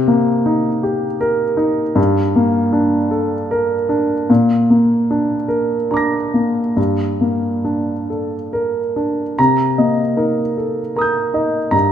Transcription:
grand piano
Already playing: C3
0.08 A#3
0.46 D#4
0.83 G4
1.21 A#4
1.57 D#4
1.95 G2
2.36 A#3
2.73 D4
3.11 A4
3.51 A#4
3.89 D4
4.30 A#2
4.70 A#3
5.11 D4
5.48 A#4
5.91 D4 A#5 D6
5.97 A#6
6.34 A#3
6.77 G2
7.21 A#3
7.65 D4
8.10 A4
8.53 A#4
8.96 D4
9.39 C3 A#5
9.78 A#3 D#5
10.17 D#4 A#4
10.57 A4
10.96 A#4 A#5 D#6
11.01 G6
11.34 D#4 D#5
11.71 G2 A#5

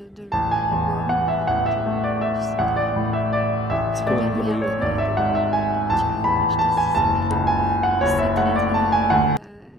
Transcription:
grand piano
0.32 A1 A5
0.51 G#5
0.71 E2
1.09 F#5
1.28 E5
1.47 A1 F#5
1.66 E5
1.86 A3
2.04 D5
2.21 E5
2.59 A1 F#5
2.76 D5
2.96 A2
3.13 E5
3.33 D5
3.70 A1 E5
4.07 A3 D5
4.62 C#5
4.81 G#1 D5
4.98 E5
5.17 G#2 F#5
5.35 E5
5.53 G#5
5.90 A1 A5
6.24 E2 B5
6.59 A5
6.77 G#5
6.95 F#1 A5
7.31 C#2
7.47 G#5
7.83 F#5
8.01 F#1 C#5
8.18 E5
8.37 A3 F#5
8.56 D5
8.74 A5
8.92 G#5
9.10 D2 F#5

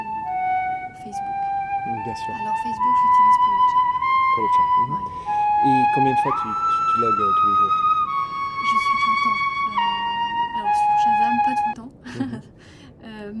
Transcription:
flute
Already playing: A5
0.24 F#5
1.11 G5
1.96 A5
2.78 B5
4.00 C6
4.39 B5
5.26 G#5
6.32 E6
7.19 D#6
8.06 C#6
9.77 A#5
10.63 G#5

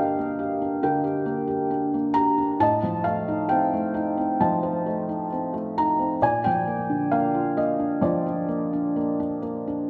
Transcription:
felt piano
Already playing: G2 D3 A#3 D4 G4 A#4 D#5 F5 G5
0.19 A#3
0.39 G4
0.62 D4
0.82 D3 A#4 G5
1.04 G4
1.26 A#3
1.47 G4
1.71 D4
1.94 A#3
2.14 G4 A#5
2.38 D4
2.60 A2 D#5 A5
2.83 F3
3.04 A3 F5
3.28 D#4
3.49 C4 G5
3.73 A3
3.94 D#4
4.17 C4
4.41 F3 D#5 A5
4.63 C5
4.86 A3
5.09 D#4
5.32 C4
5.54 A3
5.78 D#4 A#5
5.99 C4
6.22 A#2 D5 G#5
6.44 F3 G5
6.67 A#3
6.90 D3
7.12 A#3 F5
7.34 F4
7.57 A#3 D#5
7.79 D4
8.01 F3 F4 D5
8.26 D4
8.48 A#3
8.73 D4
8.96 A#3
9.20 D4
9.42 A#3
9.68 D4

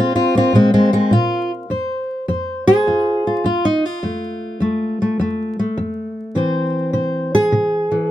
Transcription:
steel-string acoustic guitar
Already playing: A#2
0.00 C4 F4
0.15 C4 F4
0.35 A#3 C4 F4
0.53 A#2 G#3 C4
0.74 G#3 C4
0.93 G#3 C4
1.11 A#2 F4
1.70 F2 C5
2.28 F2 C5
2.67 G#4 C5
2.87 F2 F4
3.27 F4
3.44 F2 F4
3.65 D#4
3.85 F4
4.03 F2 A3
4.60 F2 A3
5.02 A3
5.20 F2 A3
5.59 A3
5.78 F2
6.35 C3 E3 C4 C5
6.93 C3 C5
7.35 G#4
7.52 C3
7.91 E3

